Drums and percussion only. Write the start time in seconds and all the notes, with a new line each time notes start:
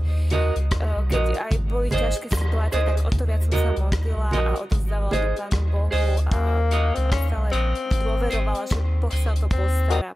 0.30 closed hi-hat, low conga
0.56 closed hi-hat
0.71 kick, cross-stick, closed hi-hat
1.11 closed hi-hat, low conga
1.34 closed hi-hat
1.51 kick, closed hi-hat, low conga
1.91 closed hi-hat, low conga
2.16 closed hi-hat
2.31 kick, cross-stick, closed hi-hat, high conga
2.72 closed hi-hat
2.97 closed hi-hat
3.12 kick, closed hi-hat, low conga
3.52 closed hi-hat, low conga
3.76 closed hi-hat
3.92 kick, cross-stick, closed hi-hat
4.31 closed hi-hat, low conga
4.56 closed hi-hat
4.71 kick, closed hi-hat, low conga
5.11 closed hi-hat, low conga
5.36 closed hi-hat
5.51 kick, cross-stick, closed hi-hat, high conga
5.92 open hi-hat
6.17 closed hi-hat
6.32 kick, closed hi-hat, low conga
6.71 closed hi-hat, low conga
6.96 closed hi-hat
7.12 kick, cross-stick, closed hi-hat
7.50 closed hi-hat, low conga
7.75 closed hi-hat
7.90 kick, closed hi-hat, low conga
8.31 closed hi-hat, low conga
8.55 closed hi-hat
8.70 kick, cross-stick, closed hi-hat, high conga
9.11 closed hi-hat
9.36 closed hi-hat
9.51 kick, closed hi-hat, low conga
9.90 closed hi-hat, low conga